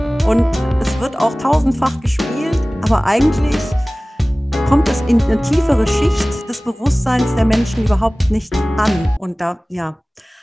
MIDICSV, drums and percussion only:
0, 0, Header, 1, 2, 480
1, 0, Start_track
1, 0, Tempo, 666667
1, 1099, Time_signature, 4, 2, 24, 8
1, 6602, End_track
2, 0, Start_track
2, 0, Title_t, "Drums"
2, 142, Note_on_c, 9, 42, 96
2, 144, Note_on_c, 9, 36, 83
2, 214, Note_off_c, 9, 42, 0
2, 216, Note_off_c, 9, 36, 0
2, 279, Note_on_c, 9, 36, 81
2, 351, Note_off_c, 9, 36, 0
2, 389, Note_on_c, 9, 42, 84
2, 461, Note_off_c, 9, 42, 0
2, 514, Note_on_c, 9, 36, 93
2, 586, Note_off_c, 9, 36, 0
2, 611, Note_on_c, 9, 42, 81
2, 627, Note_on_c, 9, 38, 106
2, 683, Note_off_c, 9, 42, 0
2, 699, Note_off_c, 9, 38, 0
2, 864, Note_on_c, 9, 42, 65
2, 936, Note_off_c, 9, 42, 0
2, 1100, Note_on_c, 9, 36, 110
2, 1103, Note_on_c, 9, 42, 78
2, 1172, Note_off_c, 9, 36, 0
2, 1175, Note_off_c, 9, 42, 0
2, 1340, Note_on_c, 9, 42, 73
2, 1412, Note_off_c, 9, 42, 0
2, 1480, Note_on_c, 9, 36, 86
2, 1552, Note_off_c, 9, 36, 0
2, 1579, Note_on_c, 9, 42, 107
2, 1583, Note_on_c, 9, 38, 123
2, 1651, Note_off_c, 9, 42, 0
2, 1655, Note_off_c, 9, 38, 0
2, 1819, Note_on_c, 9, 36, 89
2, 1822, Note_on_c, 9, 42, 73
2, 1891, Note_off_c, 9, 36, 0
2, 1894, Note_off_c, 9, 42, 0
2, 2062, Note_on_c, 9, 42, 103
2, 2065, Note_on_c, 9, 36, 79
2, 2134, Note_off_c, 9, 42, 0
2, 2137, Note_off_c, 9, 36, 0
2, 2311, Note_on_c, 9, 42, 79
2, 2383, Note_off_c, 9, 42, 0
2, 2435, Note_on_c, 9, 36, 93
2, 2507, Note_off_c, 9, 36, 0
2, 2534, Note_on_c, 9, 42, 81
2, 2549, Note_on_c, 9, 38, 112
2, 2606, Note_off_c, 9, 42, 0
2, 2621, Note_off_c, 9, 38, 0
2, 2677, Note_on_c, 9, 36, 76
2, 2749, Note_off_c, 9, 36, 0
2, 2785, Note_on_c, 9, 42, 63
2, 2857, Note_off_c, 9, 42, 0
2, 3021, Note_on_c, 9, 36, 108
2, 3024, Note_on_c, 9, 42, 79
2, 3093, Note_off_c, 9, 36, 0
2, 3096, Note_off_c, 9, 42, 0
2, 3260, Note_on_c, 9, 42, 82
2, 3332, Note_off_c, 9, 42, 0
2, 3399, Note_on_c, 9, 36, 89
2, 3471, Note_off_c, 9, 36, 0
2, 3498, Note_on_c, 9, 42, 104
2, 3503, Note_on_c, 9, 38, 110
2, 3570, Note_off_c, 9, 42, 0
2, 3575, Note_off_c, 9, 38, 0
2, 3739, Note_on_c, 9, 36, 100
2, 3742, Note_on_c, 9, 42, 67
2, 3811, Note_off_c, 9, 36, 0
2, 3814, Note_off_c, 9, 42, 0
2, 3981, Note_on_c, 9, 42, 98
2, 3984, Note_on_c, 9, 36, 87
2, 4053, Note_off_c, 9, 42, 0
2, 4056, Note_off_c, 9, 36, 0
2, 4118, Note_on_c, 9, 36, 88
2, 4190, Note_off_c, 9, 36, 0
2, 4230, Note_on_c, 9, 42, 93
2, 4302, Note_off_c, 9, 42, 0
2, 4354, Note_on_c, 9, 36, 95
2, 4426, Note_off_c, 9, 36, 0
2, 4451, Note_on_c, 9, 42, 82
2, 4466, Note_on_c, 9, 38, 111
2, 4523, Note_off_c, 9, 42, 0
2, 4538, Note_off_c, 9, 38, 0
2, 4703, Note_on_c, 9, 42, 63
2, 4775, Note_off_c, 9, 42, 0
2, 4940, Note_on_c, 9, 36, 105
2, 4940, Note_on_c, 9, 42, 81
2, 5012, Note_off_c, 9, 36, 0
2, 5012, Note_off_c, 9, 42, 0
2, 5177, Note_on_c, 9, 42, 77
2, 5249, Note_off_c, 9, 42, 0
2, 5319, Note_on_c, 9, 36, 88
2, 5391, Note_off_c, 9, 36, 0
2, 5419, Note_on_c, 9, 42, 99
2, 5424, Note_on_c, 9, 38, 120
2, 5491, Note_off_c, 9, 42, 0
2, 5496, Note_off_c, 9, 38, 0
2, 5569, Note_on_c, 9, 38, 37
2, 5641, Note_off_c, 9, 38, 0
2, 5660, Note_on_c, 9, 36, 97
2, 5665, Note_on_c, 9, 42, 70
2, 5732, Note_off_c, 9, 36, 0
2, 5737, Note_off_c, 9, 42, 0
2, 5905, Note_on_c, 9, 36, 78
2, 5906, Note_on_c, 9, 42, 106
2, 5977, Note_off_c, 9, 36, 0
2, 5978, Note_off_c, 9, 42, 0
2, 6148, Note_on_c, 9, 42, 79
2, 6220, Note_off_c, 9, 42, 0
2, 6374, Note_on_c, 9, 42, 82
2, 6389, Note_on_c, 9, 38, 113
2, 6446, Note_off_c, 9, 42, 0
2, 6461, Note_off_c, 9, 38, 0
2, 6515, Note_on_c, 9, 36, 83
2, 6587, Note_off_c, 9, 36, 0
2, 6602, End_track
0, 0, End_of_file